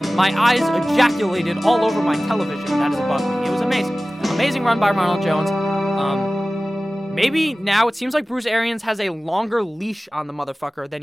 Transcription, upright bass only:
X:1
M:4/4
L:1/8
Q:1/4=114
K:C
V:1 name="Upright bass" clef=bass
C,,3 G,, G,, G,,3 | C,,3 G,, G,, G,,3 | C,,8- | C,,8 |]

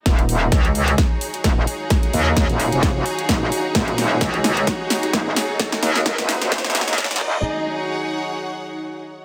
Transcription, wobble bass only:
X:1
M:4/4
L:1/16
Q:"Swing 16ths" 1/4=130
K:Ebm
V:1 name="Wobble bass" clef=bass
E,,,4 D,,4 z4 E,,,2 z2 | z2 E,,3 E,,,2 F,,,3 z2 E,,,2 z2 | E,,,4 D,,4 z4 E,,,2 z2 | z2 E,,3 E,,,2 E,,,2 E,,,2 E,,2 E,,, E,,,2 |
z16 |]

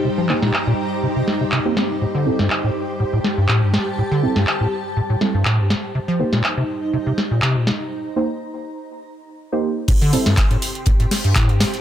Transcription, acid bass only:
X:1
M:4/4
L:1/16
Q:"Swing 16ths" 1/4=122
K:Am
V:1 name="Acid bass" clef=bass
C, F, C, _B,, z B,, z2 C, C, z C, C, C C z | A,, D, A,, G,, z A,, z2 A,, A,, z G,, A,, G,, A,, z | A,, D, A,, G,, z A,, z2 A,, A,, z G,, A,, G,, A,, z | C, F, C, _B,, z C, z2 C, C, z B,, C, B,, C, z |
z16 | A,, D, A,, G,, z A,, z2 A,, A,, z G,, A,, G,, A,, z |]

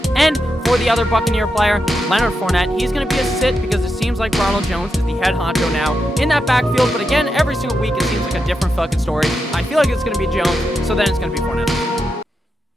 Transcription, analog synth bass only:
X:1
M:4/4
L:1/16
Q:1/4=98
K:Ebdor
V:1 name="Analog synth bass" clef=bass
E,,,2 E,,,2 E,,,2 E,,,2 E,,,2 E,,, E,,, E,,, z E,,, z | E,,,2 E,,,2 E,,,2 E,,,2 E,,,2 E,,, E,,, E,,,2 E,,,2 | B,,,2 B,,,2 B,,,2 B,,,2 B,,,2 B,,, B,,, B,,, z B,,, z | B,,,2 B,,,2 B,,,2 B,,,2 B,,,2 B,,, B,,, B,,, z B,,, z |
E,,,2 E,,,2 E,,,2 E,,,2 E,,,2 E,,, E,,, E,,, z E,,, z |]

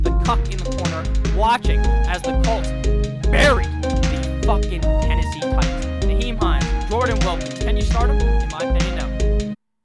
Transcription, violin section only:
X:1
M:4/4
L:1/8
Q:1/4=151
K:Ab
V:1 name="Violin section"
z8 | a3 g f e3 | a3 g f e3 | b3 g f e3 |
a3 g f e3 | a3 g f e3 |]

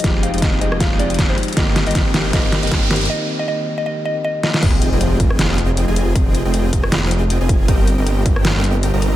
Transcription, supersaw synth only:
X:1
M:4/4
L:1/16
Q:"Swing 16ths" 1/4=157
K:Fdor
V:1 name="Supersaw synth"
[CFAeg]3 [CFAeg]3 [CFAeg]3 [CFAeg]4 [CFAeg] z2 | [CGBeg]3 [CGBeg]3 [CGBeg]2 z3 [CGBeg]3 [CGBeg]2 | z16 | [CFAeg]3 [CFAeg]3 [CFAg]3 [CFAeg]4 [CFAea]3 |
z3 [CFAeg]3 [Ce]3 [CFAeg]4 [CFAea]3 | [CGBeg]3 [CGBeg]3 z3 [CGBeg]4 [CGBeb]3 |]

